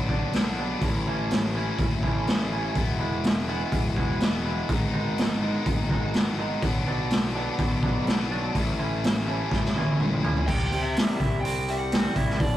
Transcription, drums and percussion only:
0.09 kick medium
0.33 snare medium
0.33 open hi-hat soft
0.82 kick loud
0.82 open hi-hat medium
1.31 snare loud
1.31 open hi-hat medium
1.79 kick loud
1.79 open hi-hat soft
2.03 kick medium
2.27 snare medium
2.27 open hi-hat soft
2.76 kick loud
2.76 open hi-hat soft
3.24 snare loud
3.24 open hi-hat soft
3.72 kick loud
3.72 open hi-hat soft
3.97 kick medium
4.20 snare loud
4.20 open hi-hat soft
4.69 kick loud
4.69 open hi-hat medium
5.18 snare loud
5.18 open hi-hat medium
5.66 kick loud
5.66 open hi-hat medium
5.90 kick medium
6.14 snare loud
6.14 open hi-hat soft
6.62 kick loud
6.62 open hi-hat medium
7.11 snare loud
7.11 open hi-hat medium
7.59 kick loud
7.59 open hi-hat soft
7.83 kick medium
8.07 snare medium
8.07 open hi-hat soft
8.55 kick loud
8.55 open hi-hat medium
9.04 snare loud
9.04 open hi-hat medium
9.52 kick loud
9.52 snare medium
9.65 snare soft
9.76 high tom medium
9.88 high tom soft
10.00 mid tom medium
10.12 mid tom medium
10.24 floor tom medium
10.37 floor tom medium
10.48 kick loud
10.48 crash loud
10.72 open hi-hat soft
10.96 snare loud
10.96 open hi-hat medium
11.20 kick medium
11.20 open hi-hat medium
11.45 open hi-hat medium
11.68 open hi-hat soft
11.92 snare loud
11.92 open hi-hat medium
12.16 kick medium
12.16 open hi-hat medium
12.29 snare soft
12.40 kick loud
12.40 open hi-hat medium

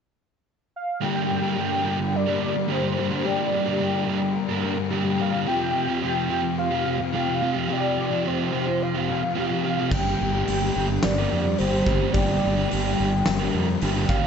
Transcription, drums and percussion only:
9.91 kick loud
9.91 crash medium
10.47 open hi-hat medium
11.03 snare loud
11.03 open hi-hat medium
11.58 open hi-hat medium
11.87 kick medium
11.87 snare soft
12.14 kick loud
12.14 open hi-hat medium
12.71 open hi-hat medium
13.26 snare loud
13.26 open hi-hat medium
13.81 open hi-hat medium
14.09 kick medium
14.09 snare soft

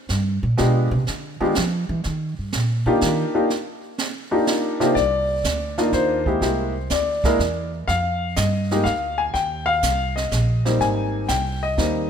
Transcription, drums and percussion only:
0.09 snare soft
0.58 brush sweep soft
0.58 snare soft
1.07 snare soft
1.55 snare medium
2.04 brush sweep soft
2.04 snare soft
2.53 snare medium
3.01 snare soft
3.50 brush sweep medium
3.50 snare soft
3.98 snare medium
4.47 snare medium
4.81 snare soft
4.96 brush sweep soft
4.96 kick soft
4.96 snare soft
5.44 kick soft
5.44 snare medium
5.44 hi-hat pedal soft
5.78 snare soft
5.93 kick soft
5.93 snare soft
6.26 kick soft
6.41 brush sweep soft
6.41 kick soft
6.41 snare soft
6.90 kick soft
6.90 snare medium
6.90 hi-hat pedal medium
7.24 kick medium
7.24 snare soft
7.39 kick soft
7.39 snare soft
7.88 brush sweep soft
7.88 kick soft
7.88 snare soft
8.36 kick soft
8.36 snare medium
8.36 hi-hat pedal medium
8.71 snare soft
8.85 kick soft
8.85 snare soft
9.34 brush sweep soft
9.34 kick soft
9.34 snare soft
9.83 kick soft
9.83 snare medium
9.83 hi-hat pedal medium
10.17 snare soft
10.31 kick soft
10.31 snare medium
10.31 hi-hat pedal medium
10.65 snare soft
10.80 brush sweep soft
10.80 kick soft
10.80 snare soft
11.28 kick soft
11.28 snare medium
11.28 hi-hat pedal medium
11.78 kick soft
11.78 snare soft

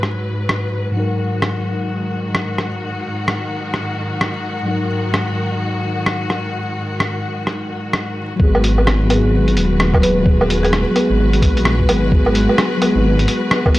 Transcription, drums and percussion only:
0.03 cross-stick medium
0.49 cross-stick loud
1.42 cross-stick medium
2.35 cross-stick medium
2.58 cross-stick medium
3.28 cross-stick medium
3.74 cross-stick medium
4.21 cross-stick medium
5.14 cross-stick loud
6.06 cross-stick medium
6.30 cross-stick medium
7.00 cross-stick loud
7.47 cross-stick medium
7.93 cross-stick medium
8.40 kick loud
8.55 low woodblock medium
8.64 closed hi-hat medium
8.78 low woodblock soft
8.87 cross-stick loud
9.10 closed hi-hat medium
9.10 low woodblock soft
9.48 closed hi-hat soft
9.57 closed hi-hat medium
9.80 cross-stick loud
9.94 kick loud
9.94 low woodblock medium
10.03 closed hi-hat medium
10.26 kick loud
10.41 low woodblock medium
10.50 closed hi-hat medium
10.65 closed hi-hat soft
10.65 low woodblock soft
10.73 cross-stick loud
10.96 closed hi-hat medium
10.96 low woodblock soft
11.33 closed hi-hat soft
11.42 kick loud
11.42 closed hi-hat medium
11.57 closed hi-hat soft
11.65 cross-stick loud
11.80 kick medium
11.89 closed hi-hat medium
11.89 low woodblock medium
12.12 kick loud
12.26 low woodblock medium
12.35 closed hi-hat medium
12.49 low woodblock soft
12.58 cross-stick loud
12.82 closed hi-hat medium
12.82 low woodblock soft
13.19 closed hi-hat soft
13.28 closed hi-hat medium
13.51 cross-stick loud
13.66 kick loud
13.66 low woodblock medium
13.75 closed hi-hat medium

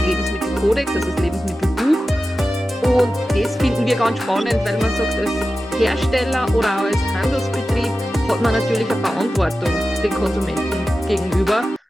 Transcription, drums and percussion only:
0.11 shaker medium
0.11 shaker soft
0.27 closed hi-hat medium
0.27 shaker soft
0.27 shaker medium
0.42 shaker medium
0.57 cross-stick medium
0.57 shaker medium
0.72 shaker medium
0.87 closed hi-hat medium
0.87 shaker medium
0.87 shaker soft
1.02 cross-stick loud
1.02 shaker medium
1.17 kick loud
1.17 shaker medium
1.33 shaker soft
1.33 shaker medium
1.48 closed hi-hat medium
1.48 shaker medium
1.63 kick medium
1.63 shaker medium
1.78 cross-stick medium
1.78 clap medium
1.78 shaker medium
1.93 shaker soft
2.08 kick medium
2.08 closed hi-hat medium
2.08 shaker medium
2.23 shaker medium
2.39 kick loud
2.39 shaker medium
2.54 shaker medium
2.69 closed hi-hat medium
2.69 shaker medium
2.69 shaker soft
2.84 kick medium
2.84 high timbale medium
2.84 shaker medium
2.99 cross-stick loud
2.99 shaker medium
3.14 shaker medium
3.29 kick loud
3.29 closed hi-hat medium
3.29 shaker medium
3.29 shaker soft
3.45 cross-stick loud
3.45 shaker medium
3.60 kick loud
3.60 shaker medium
3.75 shaker medium
3.75 shaker soft
3.90 closed hi-hat medium
3.90 high timbale medium
3.90 shaker medium
4.05 cross-stick loud
4.05 shaker medium
4.20 clap medium
4.20 shaker medium
4.35 shaker soft
4.51 kick loud
4.51 closed hi-hat medium
4.51 shaker medium
4.66 shaker medium
4.81 kick loud
4.81 shaker medium
4.96 shaker soft
4.96 shaker medium
5.11 closed hi-hat medium
5.11 shaker medium
5.11 shaker soft
5.26 shaker medium
5.41 cross-stick medium
5.41 shaker medium
5.57 shaker medium
5.72 closed hi-hat medium
5.72 shaker medium
5.72 shaker soft
5.87 cross-stick medium
5.87 shaker medium
6.02 kick medium
6.02 shaker medium
6.17 shaker soft
6.17 shaker medium
6.33 closed hi-hat medium
6.33 shaker medium
6.47 kick medium
6.47 shaker medium
6.63 cross-stick medium
6.63 clap medium
6.63 shaker medium
6.78 shaker soft
6.93 kick medium
6.93 closed hi-hat medium
6.93 shaker medium
7.08 shaker medium
7.23 kick loud
7.23 shaker medium
7.38 shaker medium
7.54 cross-stick medium
7.54 closed hi-hat medium
7.54 shaker medium
7.69 kick medium
7.69 high timbale medium
7.69 shaker medium
7.84 cross-stick medium
7.84 shaker medium
7.99 shaker medium
8.14 kick loud
8.14 closed hi-hat medium
8.14 shaker medium
8.14 shaker soft
8.29 cross-stick loud
8.29 shaker medium
8.45 kick loud
8.45 shaker medium
8.60 shaker soft
8.60 shaker medium
8.75 closed hi-hat medium
8.75 high timbale medium
8.75 shaker medium
8.90 cross-stick loud
8.90 shaker medium
9.05 clap medium
9.05 shaker medium
9.20 shaker soft
9.35 kick loud
9.35 closed hi-hat medium
9.35 shaker medium
9.51 shaker medium
9.66 kick loud
9.66 shaker medium
9.81 shaker soft
9.81 shaker medium
9.96 closed hi-hat medium
9.96 shaker medium
10.11 shaker medium
10.26 cross-stick medium
10.26 shaker medium
10.41 shaker medium
10.57 closed hi-hat medium
10.57 shaker medium
10.57 shaker soft
10.72 cross-stick loud
10.72 shaker medium
10.87 kick loud
10.87 shaker medium
11.02 shaker soft
11.02 shaker medium
11.17 closed hi-hat medium
11.17 shaker medium
11.32 kick medium
11.32 shaker medium
11.47 cross-stick medium
11.47 clap medium
11.47 shaker medium
11.63 shaker soft

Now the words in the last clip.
Lebensmittelkodex, also das Lebensmittelbuch. Und das finden wir ganz spannend, weil man sagt, als Hersteller oder auch als Handelsbetrieb hat man natürlich eine Verantwortung den Konsumenten gegenüber.